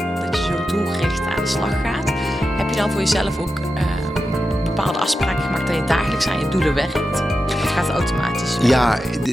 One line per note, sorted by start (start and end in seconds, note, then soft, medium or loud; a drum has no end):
0.00 0.61 F2 loud
0.00 1.50 G#3 medium
0.00 1.50 D#4 medium
0.00 1.51 F4 medium
0.00 1.51 G4 medium
0.00 0.14 C5 medium
0.00 1.52 C5 loud
0.00 0.34 F5 loud
0.00 9.26 C6 medium
0.16 cabasa soft
0.33 1.05 D#5 loud
0.33 kick loud
0.33 cross-stick medium
0.33 cabasa soft
0.50 high conga medium
0.68 1.30 F2 medium
0.68 cabasa medium
0.85 1.01 G4 medium
0.85 cabasa soft
1.02 1.12 F4 medium
1.02 2.11 C5 medium
1.02 kick loud
1.02 high conga medium
1.02 cabasa soft
1.02 claves medium
1.20 1.37 G#4 medium
1.37 2.35 C2 loud
1.37 1.53 D#5 loud
1.37 cross-stick medium
1.37 cabasa medium
1.54 2.03 G#3 medium
1.54 2.03 D#4 medium
1.54 2.03 F4 medium
1.54 1.72 G#4 medium
1.54 2.03 C5 medium
1.54 2.03 G5 medium
1.54 high conga medium
1.54 cabasa soft
1.72 1.88 D#5 medium
1.72 kick loud
1.72 cabasa soft
1.90 2.05 F4 medium
2.06 2.37 G#3 medium
2.06 2.37 D#4 medium
2.06 2.38 F4 medium
2.06 2.44 A#4 medium
2.06 2.38 C5 medium
2.06 2.38 G5 medium
2.06 high conga loud
2.06 cabasa medium
2.06 claves medium
2.24 2.40 G4 medium
2.24 cabasa soft
2.40 3.40 D2 loud
2.40 4.30 F3 medium
2.40 4.29 A3 medium
2.40 4.29 D4 medium
2.40 2.58 E4 loud
2.40 3.08 A4 medium
2.40 4.30 C5 loud
2.40 4.30 E5 medium
2.40 kick loud
2.40 cabasa soft
2.59 high conga medium
2.77 2.93 C5 medium
2.77 cabasa medium
2.95 cabasa soft
3.11 kick loud
3.11 cross-stick medium
3.11 cabasa soft
3.11 claves medium
3.29 high conga medium
3.46 4.09 D2 medium
3.46 cabasa medium
3.64 3.80 F4 medium
3.64 cabasa soft
3.81 3.91 E4 medium
3.81 kick loud
3.81 high conga medium
3.81 cabasa soft
3.98 4.15 A4 medium
4.16 4.79 A1 loud
4.16 4.32 D5 loud
4.16 cross-stick medium
4.16 low conga medium
4.16 cabasa medium
4.16 claves medium
4.32 4.82 F3 medium
4.32 4.81 A3 medium
4.32 4.82 D4 medium
4.32 4.50 A4 medium
4.32 4.82 C5 medium
4.32 4.82 E5 medium
4.32 high conga medium
4.32 cabasa soft
4.51 4.67 D5 medium
4.51 kick medium
4.51 cabasa soft
4.68 4.84 E4 medium
4.85 5.16 A#3 medium
4.85 5.17 D4 medium
4.85 5.17 D#4 medium
4.85 5.17 G4 medium
4.85 5.17 C5 medium
4.85 high conga loud
4.85 cabasa medium
5.03 5.19 A#4 medium
5.03 cabasa soft
5.19 6.19 C2 loud
5.19 7.08 A#3 medium
5.19 7.08 C4 medium
5.19 7.08 D#4 medium
5.19 5.37 G4 loud
5.19 7.09 G4 medium
5.19 7.09 C5 loud
5.19 kick loud
5.19 cabasa soft
5.19 claves medium
5.23 5.92 F5 loud
5.38 high conga medium
5.55 5.71 D5 medium
5.55 cabasa medium
5.74 cabasa soft
5.90 6.57 D#5 loud
5.90 kick loud
5.90 cross-stick medium
5.90 cabasa soft
6.07 high conga medium
6.26 6.89 C2 medium
6.26 cabasa medium
6.26 claves medium
6.43 6.59 A#4 medium
6.43 cabasa soft
6.60 6.70 G4 medium
6.60 6.71 C5 medium
6.60 kick loud
6.60 high conga medium
6.60 cabasa soft
6.78 6.94 C5 medium
6.95 7.93 G1 medium
6.95 7.66 D5 loud
6.95 7.11 D#5 loud
6.95 cross-stick medium
6.95 cabasa medium
7.12 7.61 A#3 medium
7.12 7.61 D#4 medium
7.12 7.61 G4 medium
7.12 7.29 C5 medium
7.12 7.62 C5 medium
7.12 high conga medium
7.12 cabasa soft
7.30 7.46 D#5 medium
7.30 kick loud
7.30 cabasa soft
7.30 claves medium
7.48 7.64 G4 medium
7.65 7.96 A#3 medium
7.65 7.96 D#4 medium
7.65 7.96 G4 medium
7.65 7.96 C5 loud
7.65 8.01 D#5 loud
7.65 high conga medium
7.65 cabasa medium
7.83 7.98 A#4 medium
7.83 cabasa soft
7.99 8.98 A#1 loud
7.99 9.26 A#3 medium
7.99 9.26 C#4 medium
7.99 8.16 F4 loud
7.99 9.26 F4 medium
7.99 9.26 G#4 medium
7.99 9.26 C#5 medium
7.99 9.26 C#5 loud
7.99 kick loud
7.99 cabasa soft
8.18 high conga medium
8.35 8.51 C5 medium
8.35 cabasa medium
8.35 claves medium
8.53 cabasa soft
8.70 kick loud
8.70 cross-stick medium
8.70 cabasa soft
8.88 high conga medium
9.05 9.26 A#1 medium
9.05 cabasa medium
9.22 9.26 G#4 medium
9.22 cabasa soft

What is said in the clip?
dat je zo doelgericht aan de slag gaat. Heb je dan voor jezelf ook ehm, bepaalde afspraken gemaakt dat je dagelijks aan je doelen werkt? Of gaat het automatisch? Ja,